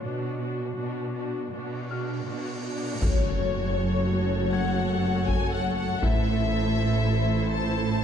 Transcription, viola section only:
0.03 0.39 D4 soft
0.03 0.39 F#4 soft
0.40 0.76 D4 soft
0.40 0.76 F#4 soft
0.77 1.14 D4 soft
0.77 1.14 F#4 soft
1.15 1.52 D4 soft
1.15 1.52 F#4 soft
1.53 1.89 D4 soft
1.53 1.89 F#4 soft
1.90 2.26 D4 soft
1.90 2.26 F#4 soft
2.27 2.64 D4 soft
2.27 2.64 F#4 soft
2.65 3.02 D4 soft
2.65 3.02 F#4 soft
3.03 8.04 A3 soft
3.03 5.99 F#4 soft
6.03 8.04 E4 soft

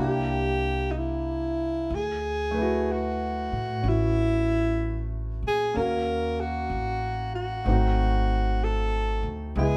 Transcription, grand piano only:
0.00 1.90 A#3 soft
0.00 1.91 D4 soft
0.00 1.92 E4 soft
0.00 1.93 G4 soft
2.51 5.73 A3 medium
2.51 5.75 B4 soft
2.58 5.76 E4 soft
2.58 3.85 F#4 medium
3.82 5.74 C#4 soft
3.82 5.76 F#4 soft
5.74 7.65 A#3 soft
5.74 7.65 C#4 soft
5.74 7.66 F5 soft
5.79 7.67 F#4 soft
7.64 9.55 A3 soft
7.64 9.56 C4 soft
7.64 9.56 D#4 soft
7.70 9.57 F#4 medium
9.57 9.76 G#3 medium
9.57 9.76 B3 soft
9.57 9.76 E4 medium
9.57 9.76 D#5 soft

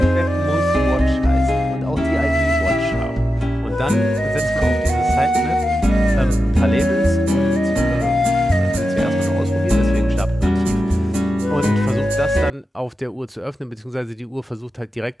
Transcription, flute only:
0.00 0.29 C5 medium
0.27 1.02 D5 medium
1.01 1.27 D#5 medium
1.25 1.73 F5 medium
1.99 3.38 E5 loud
3.68 3.95 B4 medium
3.93 4.19 C#5 medium
4.18 4.91 D#5 medium
4.89 5.64 F#5 medium
5.62 5.85 F5 medium
5.89 6.31 D#5 medium
6.61 7.27 C#5 medium
7.33 7.58 C#5 medium
7.56 8.03 D#5 medium
8.02 8.53 F5 loud
8.52 8.79 D#5 medium
8.77 9.48 C#5 medium
9.49 10.40 C#5 medium
11.42 11.85 B4 medium
11.90 12.50 C#5 medium

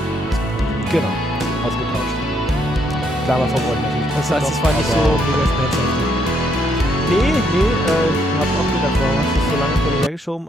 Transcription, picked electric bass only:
0.00 0.23 F#1 medium
0.32 0.54 A1 medium
0.59 0.82 C#2 medium
0.86 1.09 F#2 medium
1.13 1.36 A1 medium
1.40 1.86 A1 medium
1.94 2.17 A1 medium
2.21 2.44 A1 medium
2.49 2.71 D2 medium
2.76 2.98 D2 medium
3.03 3.25 D2 medium
3.30 3.52 D2 medium
3.57 3.79 D2 medium
3.84 4.06 D2 medium
4.11 4.56 D2 medium
4.65 4.88 E1 loud
4.92 5.15 B1 medium
5.19 5.42 E1 medium
5.45 5.68 E1 medium
5.73 5.96 E1 loud
6.00 6.22 B1 medium
6.26 6.49 E1 loud
6.54 6.77 B1 medium
6.80 7.03 F#1 loud
7.08 7.30 F#1 medium
7.34 7.57 F#1 medium
7.61 7.84 F#1 medium
7.87 8.10 F#1 loud
8.14 8.37 F#2 medium
8.41 8.64 F#1 medium
8.68 8.91 B1 loud
8.95 9.18 A1 loud
9.21 9.44 E2 medium
9.47 9.71 A1 loud
9.76 9.99 A1 medium
10.02 10.07 A1 medium

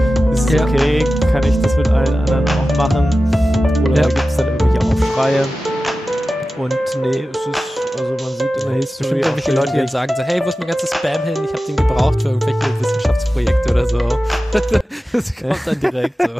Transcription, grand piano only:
0.00 0.25 C5 loud
0.26 0.35 B4 medium
0.58 0.98 A4 medium
1.00 1.17 B4 medium
1.22 1.61 C5 medium
1.64 1.94 C5 loud
1.96 2.04 B4 medium
2.27 2.67 C5 medium
2.69 2.86 D5 medium
2.91 3.07 F5 medium
3.33 3.63 E5 loud
3.64 3.73 D5 medium
3.96 4.36 C5 medium
4.38 4.55 D5 medium
4.60 4.99 A4 medium
5.02 5.32 A4 loud
5.33 5.42 G4 medium
5.65 6.05 A4 medium
6.07 6.24 B4 medium
6.29 6.45 D5 medium
6.71 7.00 C5 loud
7.02 7.11 B4 medium
7.34 7.74 A4 medium
7.76 7.93 B4 medium
7.98 8.37 C5 medium
8.40 8.70 C5 loud
8.72 8.80 B4 medium
9.03 9.43 C5 medium
9.46 9.62 D5 medium
9.67 9.83 F5 medium
10.09 10.39 E5 loud
10.41 10.49 D5 medium
10.72 11.12 C5 medium
11.14 11.31 D5 medium
11.35 11.75 G4 medium
11.78 12.08 A4 loud
12.10 12.18 G4 medium
12.41 12.81 A4 medium
12.83 13.00 B4 loud
13.05 13.21 D5 medium
13.47 13.77 C5 loud
13.79 13.87 B4 medium
14.10 14.50 A4 medium
14.53 14.69 B4 medium
14.74 14.81 C5 medium

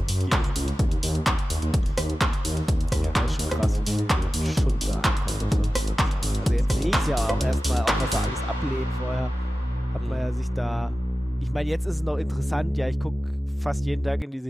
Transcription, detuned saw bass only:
0.09 0.25 F#2 medium
0.32 0.49 C#2 medium
0.56 0.72 C#2 medium
0.79 0.96 D#2 medium
1.03 1.20 D#2 loud
1.27 1.35 D#2 loud
1.50 1.59 D#2 medium
1.62 1.70 D#2 medium
1.74 1.90 D#1 medium
1.97 2.14 D#2 medium
2.21 2.29 D#2 medium
2.45 2.61 D#2 medium
2.68 2.85 D#2 medium
2.92 3.08 D#2 loud
3.16 3.32 D#2 loud
3.39 3.48 D#2 loud
3.51 3.59 D#2 medium
3.63 3.79 G#2 loud
3.87 4.03 G#2 medium
4.10 4.27 D#2 medium
4.34 4.50 D#2 medium
4.57 4.74 G#1 loud
4.81 4.97 G#1 medium
5.05 5.13 G#1 loud
5.28 5.36 G#1 medium
5.40 5.48 G#1 medium
5.52 5.68 G#2 medium
5.75 5.92 G#1 medium
5.99 6.07 G#1 medium
6.23 6.39 G#1 medium
6.46 6.63 G#1 medium
6.70 6.86 G#1 medium
6.93 7.10 G#1 loud
7.17 7.25 G#1 loud
7.29 7.37 G#1 medium
7.41 7.57 C#2 loud
7.64 7.81 C#2 medium
7.88 8.05 G#1 medium
8.12 8.28 G#1 medium
8.35 12.11 B1 medium
12.13 14.22 C#2 medium

